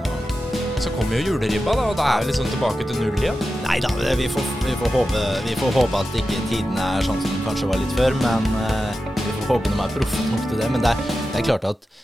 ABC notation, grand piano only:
X:1
M:4/4
L:1/8
Q:"Swing 16ths" 1/4=125
K:C#phr
V:1 name="Grand piano"
z8 | z8 | z4 z g ^e2 | [K:F#dor] z8 |
z8 | z8 |]
V:2 name="Grand piano"
[E,G,B,F] [E,G,B,G] [E,G,B,G] [E,G,B,E] [E,G,B,E] [E,G,B,F] [E,G,B,F] [E,A,DF]- | [E,A,DF] [E,A,DF] [E,A,DF] [E,A,DA] [E,A,DG] [E,A,DF] [E,A,DF] [E,A,DF] | [^E,B,CG] [E,B,CG] [E,B,CG] [E,B,CG] [E,B,CG] [E,B,CG] [E,B,CG] [E,B,CG] | [K:F#dor] [F,A,CA] [F,A,CA] [F,A,CA] [F,A,CE] [F,A,CA] [F,A,CA] [F,A,CA] [F,A,CA] |
[F,A,CA] [F,A,CA] [F,A,CA] [F,A,CA] [F,A,CA] [F,A,CG] [F,A,CA] [F,A,CA] | [F,A,=DA] [F,A,DA] [F,A,DA] [F,A,DA] [F,A,DA] [F,A,DA] [F,A,DA] [F,A,DA] |]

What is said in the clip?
og... Og så kommer jo juleribba, da, og da er vi liksom tilbake til null igjen. Nei da, vi får, vi, får håpe, vi får håpe at ikke tidene er sånn som de kanskje var litt før, men eh, vi får håpe de er proffe nok til det. Men det er, det er klart at